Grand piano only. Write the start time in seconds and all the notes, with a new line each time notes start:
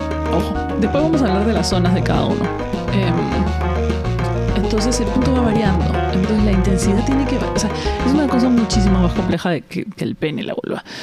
Already playing: C#4 C#5 C#6
0.26 A#3 A#4 A#5
0.55 F#4 F#5 F#6
0.70 C#4 C#5 C#6
0.84 F#4 F#5 F#6
1.13 D#4 D#5 D#6
1.28 F#3 F#4 F#5
1.42 A#3 A#4 D#5
1.71 F#3 F#4 F#5
2.01 A#3 A#4 D#5
2.30 G#3 G#4 G#5
2.59 B3 B4 D#5
2.88 B3 B4 D#5
3.17 G#3 G#4 G#5
3.46 F#3 F#4 F#5
3.61 F#3 F#4 F#5
3.75 A#3 A#4 D#5
4.04 F#3 F#4 F#5
4.34 A#3 A#4 D#5
4.63 G#3 G#4 G#5
4.93 B3 B4 D#5
5.21 B3 B4 D#5
5.51 G#3 G#4 G#5
5.80 F#3 F#4 F#5
5.94 F#3 F#4 F#5
6.09 A#3 A#4 D#5
6.38 F#3 F#4 F#5
6.67 A#3 A#4 D#5
6.97 G#3 G#4 G#5
7.26 B3 B4 D#5
7.55 B3 B4 D#5
7.85 G#3 G#4 G#5
8.14 F#3 F#4 F#5
8.29 F#3 F#4 F#5
8.44 A#3 A#4 D#5
8.73 F#3 F#4 F#5
9.02 A#3 A#4 D#5
9.31 G#3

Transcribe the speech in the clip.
Ojo. Después vamos a hablar de las zonas de cada uno. Em, entonces el punto va variando. Entonces la intensidad tiene que... O sea, es una cosa muchísimo más compleja que, el pene, la vulva.